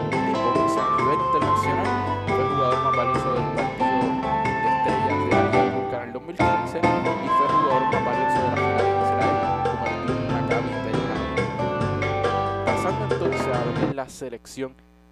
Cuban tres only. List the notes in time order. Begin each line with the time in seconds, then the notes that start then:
Already playing: A4
0.34 C4
0.77 A3
1.20 C4
1.42 A3
1.85 B3
2.28 E4
2.72 A3
2.93 C4
3.37 A4
3.80 C4
4.23 A3
4.66 C4
4.88 A3
5.31 G3 B3 D4
5.53 G3 B3 D4
6.39 C4 D#4 F4
6.83 C4 D#4 F4
7.27 E4
7.70 A3
8.13 D4
8.56 G3
8.78 G3
9.22 D4
9.43 A4
9.86 D#4
10.29 A4
10.72 E4
11.15 A3
11.59 D4
12.02 G3
12.23 G3
12.67 D4
12.89 A4
13.32 D#4
13.76 A4